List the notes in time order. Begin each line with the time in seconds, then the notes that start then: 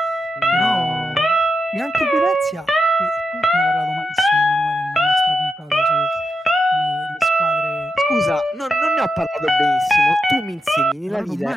Already playing: E5
0.42 F#5
1.17 E5
1.95 C#5
2.69 E5
3.44 F#5
4.18 G#5
4.96 F#5
5.72 E5
6.46 F#5
7.22 E5
7.98 D5
8.71 E5
9.48 F#5
9.91 G#5
10.24 F#5
10.67 E5